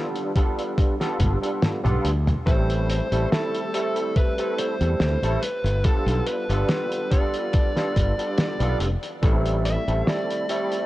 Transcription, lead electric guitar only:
2.47 C5
3.32 A4
4.17 B4
4.59 C5
5.43 B4
5.86 A4
6.28 B4
7.12 D5
9.66 E5
10.08 D5

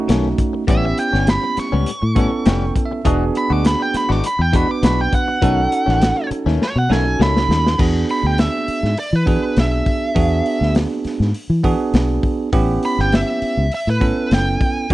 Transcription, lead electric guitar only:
0.70 E5
0.85 E5
1.00 G5
1.30 B5
1.60 C#6
3.38 B5
3.52 D6
3.67 B5
3.82 G5
3.97 B5
4.12 D6
4.27 B5
4.42 G5
4.56 B5
4.71 D6
4.85 B5
5.01 G5
5.15 F#5
6.63 C#5
6.78 F#5
6.93 G#5
7.22 B5
8.11 B5
8.27 G5
8.40 E5
8.99 D5
9.16 B4
9.60 E5
12.86 B5
13.01 G5
13.15 E5
13.75 E5
13.90 B4
14.34 G5

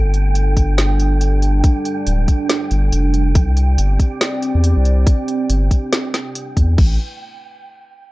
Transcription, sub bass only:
Already playing: G1
2.07 D1
2.71 G1
2.92 F1
3.35 C2
3.78 G1
4.55 E2
4.76 C2
5.50 G1
6.57 E2
6.78 A1

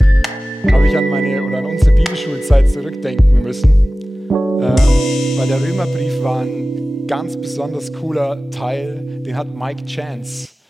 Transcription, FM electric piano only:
Already playing: A#2 A#3 D4 A4 C5
0.64 G3 D4
0.69 F#4 A4
0.74 B4
4.30 G3 D4 F#4 A4
4.35 C#5
4.68 C3
4.73 C4
4.78 D4
4.83 E4
4.87 B4

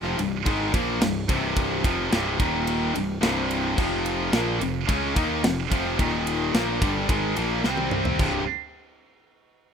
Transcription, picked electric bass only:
Already playing: F1
0.18 C1
0.47 G#1
0.74 A#1
1.01 C1
1.29 C1
1.84 F1
2.11 C1
2.40 D#1
2.95 C1
3.23 C1
3.78 F1
4.33 A#1
4.60 F1
4.89 C#2
5.16 D#2
5.43 F1
5.72 F1
6.00 D#1
6.54 A#1
6.82 G1
7.09 G#1
7.37 A#1
7.64 C2
8.19 C1

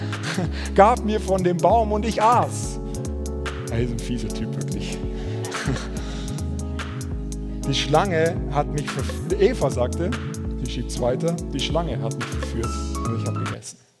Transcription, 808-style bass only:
Already playing: G#2
0.24 E3
0.34 G#2
0.45 C#2
1.38 C#3
1.70 C#2
2.32 G#2
2.63 F#1
2.95 C#3
3.05 C#2
3.57 C#3
3.68 C#2
3.78 F#1
4.40 C#3
4.72 F#1
5.03 F#1
5.24 A2
5.65 A1
5.97 G#1
6.28 D#3
6.38 D#2
6.90 C3
7.01 D#2
7.11 G#1
8.05 G#2
8.36 G#1
8.99 D#2
9.20 D#3
9.30 A1
9.61 E3
9.72 E2
10.24 E3
10.34 E2
10.45 A1
11.07 E3
11.38 A1
11.70 A1
11.91 C#3
12.32 C#2
12.63 C#2
13.05 G#2

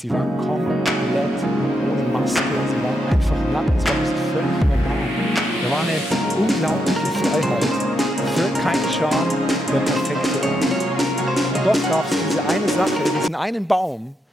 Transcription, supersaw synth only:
6.12 G#3 F#4 A#4 C#5 G#5
6.40 G#3 F#4 A#4 C#5 F#5
6.68 G#3 F#4 A#4 C#5 A#5
6.87 G#3 F#4 A#4 C#5 G#5
7.15 G#3 F#4 A#4 C#5 G#5
7.43 G#3 F#4 A#4 C#5 G#5
7.62 A#3 A#4 C5 C#5 D#5 G#5
7.90 A#3 A#4 C5 C#5 D#5 F5
8.18 A#3 A#4 C5 C#5 D#5 A#5
8.37 A#3 A#4 C5 C#5 D#5 G#5
8.65 A#3 A#4 C5 C#5 D#5 G#5
8.93 A#3 A#4 C5 C#5 D#5 G#5
9.11 C#4 G#4 C5 D#5 F5
9.40 C#4 G#4 C5 D#5 F5
9.68 C#4 G#4 C5 D#5 G#5
9.86 C#4 G#4 C5 D#5 F5
10.15 C#4 G#4 C5 D#5 F5
10.43 C#4 G#4 C5 D#5 F5
10.62 F#4 C#5 F5 G#5 A#5 C6
10.90 F#4 C#5 F5 G#5 A#5 C6
11.18 F#4 C#5 F5 G#5 A#5 C#6
11.37 F#4 C#5 F5 G#5 A#5 C6
11.55 F#4 C#5 F5 G#5 A#5 C6
11.84 F#4 C#5 F5 G#5 A#5 C6
11.93 F#4 C#5 F5 G#5 A#5 C#6
12.12 G#3 F#4 A#4 C#5 G#5
12.40 G#3 F#4 A#4 C#5 F#5
12.68 G#3 F#4 A#4 C#5 A#5
12.87 G#3 F#4 A#4 C#5 G#5
13.15 G#3 F#4 A#4 C#5 G#5

